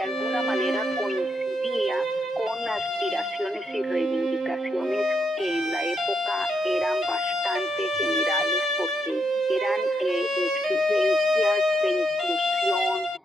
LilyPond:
\new Staff \with { instrumentName = "Violin" } { \time 3/4 \key c \minor \tempo 4 = 57 <c' d''>4 c''4 f''4 | c'4 ees''8 g''8 f''8 ees''8 | f''8 d''4. c''4 | \key ees \mixolydian des''8 ees''4. f''4 | }